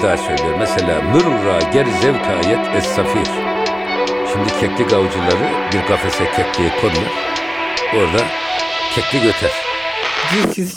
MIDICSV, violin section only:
0, 0, Header, 1, 2, 480
1, 0, Start_track
1, 0, Key_signature, 1, "minor"
1, 0, Tempo, 410959
1, 677, Time_signature, 4, 2, 24, 8
1, 12321, End_track
2, 0, Start_track
2, 0, Title_t, "Violin section"
2, 0, Program_c, 0, 48
2, 83, Note_on_c, 0, 79, 87
2, 164, Note_off_c, 0, 79, 0
2, 198, Note_on_c, 0, 71, 61
2, 285, Note_off_c, 0, 71, 0
2, 323, Note_on_c, 0, 78, 93
2, 404, Note_off_c, 0, 78, 0
2, 439, Note_on_c, 0, 71, 63
2, 526, Note_off_c, 0, 71, 0
2, 565, Note_on_c, 0, 71, 62
2, 645, Note_off_c, 0, 71, 0
2, 679, Note_on_c, 0, 76, 98
2, 766, Note_off_c, 0, 76, 0
2, 804, Note_on_c, 0, 64, 66
2, 884, Note_off_c, 0, 64, 0
2, 920, Note_on_c, 0, 64, 67
2, 1006, Note_off_c, 0, 64, 0
2, 1161, Note_on_c, 0, 64, 66
2, 1247, Note_off_c, 0, 64, 0
2, 1284, Note_on_c, 0, 64, 62
2, 1364, Note_off_c, 0, 64, 0
2, 1398, Note_on_c, 0, 71, 90
2, 1485, Note_off_c, 0, 71, 0
2, 1522, Note_on_c, 0, 64, 64
2, 1604, Note_off_c, 0, 64, 0
2, 1638, Note_on_c, 0, 64, 65
2, 1725, Note_off_c, 0, 64, 0
2, 1878, Note_on_c, 0, 64, 67
2, 1965, Note_off_c, 0, 64, 0
2, 2005, Note_on_c, 0, 64, 64
2, 2085, Note_off_c, 0, 64, 0
2, 2119, Note_on_c, 0, 64, 63
2, 2206, Note_off_c, 0, 64, 0
2, 2243, Note_on_c, 0, 78, 85
2, 2324, Note_off_c, 0, 78, 0
2, 2358, Note_on_c, 0, 64, 61
2, 2445, Note_off_c, 0, 64, 0
2, 2481, Note_on_c, 0, 76, 90
2, 2563, Note_off_c, 0, 76, 0
2, 2596, Note_on_c, 0, 64, 63
2, 2684, Note_off_c, 0, 64, 0
2, 2721, Note_on_c, 0, 64, 64
2, 2803, Note_off_c, 0, 64, 0
2, 2836, Note_on_c, 0, 76, 89
2, 2924, Note_off_c, 0, 76, 0
2, 2961, Note_on_c, 0, 64, 65
2, 3043, Note_off_c, 0, 64, 0
2, 3075, Note_on_c, 0, 76, 90
2, 3164, Note_off_c, 0, 76, 0
2, 3200, Note_on_c, 0, 64, 63
2, 3282, Note_off_c, 0, 64, 0
2, 3316, Note_on_c, 0, 72, 83
2, 3404, Note_off_c, 0, 72, 0
2, 3441, Note_on_c, 0, 64, 61
2, 3523, Note_off_c, 0, 64, 0
2, 3554, Note_on_c, 0, 71, 95
2, 3643, Note_off_c, 0, 71, 0
2, 3679, Note_on_c, 0, 64, 61
2, 3762, Note_off_c, 0, 64, 0
2, 3793, Note_on_c, 0, 64, 64
2, 3883, Note_off_c, 0, 64, 0
2, 3918, Note_on_c, 0, 69, 88
2, 4001, Note_off_c, 0, 69, 0
2, 4033, Note_on_c, 0, 64, 61
2, 4123, Note_off_c, 0, 64, 0
2, 4158, Note_on_c, 0, 69, 92
2, 4241, Note_off_c, 0, 69, 0
2, 4273, Note_on_c, 0, 64, 61
2, 4363, Note_off_c, 0, 64, 0
2, 4396, Note_on_c, 0, 64, 60
2, 4480, Note_off_c, 0, 64, 0
2, 4514, Note_on_c, 0, 78, 98
2, 4603, Note_off_c, 0, 78, 0
2, 4637, Note_on_c, 0, 71, 66
2, 4721, Note_off_c, 0, 71, 0
2, 4755, Note_on_c, 0, 71, 65
2, 4844, Note_off_c, 0, 71, 0
2, 4995, Note_on_c, 0, 71, 63
2, 5084, Note_off_c, 0, 71, 0
2, 5118, Note_on_c, 0, 71, 64
2, 5201, Note_off_c, 0, 71, 0
2, 5231, Note_on_c, 0, 74, 90
2, 5322, Note_off_c, 0, 74, 0
2, 5357, Note_on_c, 0, 71, 62
2, 5441, Note_off_c, 0, 71, 0
2, 5474, Note_on_c, 0, 71, 67
2, 5563, Note_off_c, 0, 71, 0
2, 5715, Note_on_c, 0, 71, 67
2, 5804, Note_off_c, 0, 71, 0
2, 5842, Note_on_c, 0, 71, 63
2, 5923, Note_off_c, 0, 71, 0
2, 5957, Note_on_c, 0, 71, 62
2, 6045, Note_off_c, 0, 71, 0
2, 6081, Note_on_c, 0, 79, 87
2, 6163, Note_off_c, 0, 79, 0
2, 6197, Note_on_c, 0, 71, 61
2, 6285, Note_off_c, 0, 71, 0
2, 6321, Note_on_c, 0, 78, 93
2, 6403, Note_off_c, 0, 78, 0
2, 6437, Note_on_c, 0, 71, 65
2, 6525, Note_off_c, 0, 71, 0
2, 6561, Note_on_c, 0, 71, 64
2, 6643, Note_off_c, 0, 71, 0
2, 6677, Note_on_c, 0, 78, 92
2, 6765, Note_off_c, 0, 78, 0
2, 6800, Note_on_c, 0, 71, 68
2, 6882, Note_off_c, 0, 71, 0
2, 6917, Note_on_c, 0, 78, 90
2, 7004, Note_off_c, 0, 78, 0
2, 7044, Note_on_c, 0, 71, 64
2, 7124, Note_off_c, 0, 71, 0
2, 7158, Note_on_c, 0, 74, 89
2, 7245, Note_off_c, 0, 74, 0
2, 7285, Note_on_c, 0, 71, 65
2, 7365, Note_off_c, 0, 71, 0
2, 7396, Note_on_c, 0, 78, 96
2, 7484, Note_off_c, 0, 78, 0
2, 7521, Note_on_c, 0, 71, 65
2, 7603, Note_off_c, 0, 71, 0
2, 7638, Note_on_c, 0, 71, 64
2, 7725, Note_off_c, 0, 71, 0
2, 7760, Note_on_c, 0, 79, 86
2, 7842, Note_off_c, 0, 79, 0
2, 7875, Note_on_c, 0, 71, 64
2, 7964, Note_off_c, 0, 71, 0
2, 7999, Note_on_c, 0, 78, 98
2, 8082, Note_off_c, 0, 78, 0
2, 8115, Note_on_c, 0, 71, 63
2, 8203, Note_off_c, 0, 71, 0
2, 8240, Note_on_c, 0, 71, 62
2, 8322, Note_off_c, 0, 71, 0
2, 8354, Note_on_c, 0, 76, 100
2, 8443, Note_off_c, 0, 76, 0
2, 8481, Note_on_c, 0, 64, 66
2, 8563, Note_off_c, 0, 64, 0
2, 8597, Note_on_c, 0, 64, 67
2, 8685, Note_off_c, 0, 64, 0
2, 8837, Note_on_c, 0, 64, 65
2, 8925, Note_off_c, 0, 64, 0
2, 8961, Note_on_c, 0, 64, 64
2, 9043, Note_off_c, 0, 64, 0
2, 9076, Note_on_c, 0, 71, 89
2, 9164, Note_off_c, 0, 71, 0
2, 9200, Note_on_c, 0, 64, 64
2, 9282, Note_off_c, 0, 64, 0
2, 9317, Note_on_c, 0, 64, 66
2, 9405, Note_off_c, 0, 64, 0
2, 9558, Note_on_c, 0, 64, 67
2, 9645, Note_off_c, 0, 64, 0
2, 9683, Note_on_c, 0, 64, 65
2, 9764, Note_off_c, 0, 64, 0
2, 9796, Note_on_c, 0, 64, 63
2, 9884, Note_off_c, 0, 64, 0
2, 9921, Note_on_c, 0, 78, 92
2, 10003, Note_off_c, 0, 78, 0
2, 10038, Note_on_c, 0, 64, 64
2, 10125, Note_off_c, 0, 64, 0
2, 10161, Note_on_c, 0, 76, 95
2, 10243, Note_off_c, 0, 76, 0
2, 10276, Note_on_c, 0, 64, 66
2, 10364, Note_off_c, 0, 64, 0
2, 10402, Note_on_c, 0, 64, 67
2, 10483, Note_off_c, 0, 64, 0
2, 10517, Note_on_c, 0, 76, 96
2, 10605, Note_off_c, 0, 76, 0
2, 10641, Note_on_c, 0, 64, 64
2, 10723, Note_off_c, 0, 64, 0
2, 10759, Note_on_c, 0, 76, 90
2, 10845, Note_off_c, 0, 76, 0
2, 10882, Note_on_c, 0, 64, 63
2, 10963, Note_off_c, 0, 64, 0
2, 10998, Note_on_c, 0, 72, 89
2, 11085, Note_off_c, 0, 72, 0
2, 11123, Note_on_c, 0, 64, 67
2, 11204, Note_off_c, 0, 64, 0
2, 11239, Note_on_c, 0, 71, 97
2, 11326, Note_off_c, 0, 71, 0
2, 11364, Note_on_c, 0, 64, 65
2, 11444, Note_off_c, 0, 64, 0
2, 11479, Note_on_c, 0, 64, 68
2, 11566, Note_off_c, 0, 64, 0
2, 11603, Note_on_c, 0, 69, 93
2, 11684, Note_off_c, 0, 69, 0
2, 11720, Note_on_c, 0, 64, 64
2, 11806, Note_off_c, 0, 64, 0
2, 11844, Note_on_c, 0, 69, 97
2, 11924, Note_off_c, 0, 69, 0
2, 11961, Note_on_c, 0, 64, 64
2, 12046, Note_off_c, 0, 64, 0
2, 12086, Note_on_c, 0, 64, 67
2, 12165, Note_off_c, 0, 64, 0
2, 12321, End_track
0, 0, End_of_file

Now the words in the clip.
daha söylüyor. Mesela mürra ger zevkayet es safir. Şimdi keklik avcıları bir kafese kekliği korlar. Orada keklik öter. Cins cinsi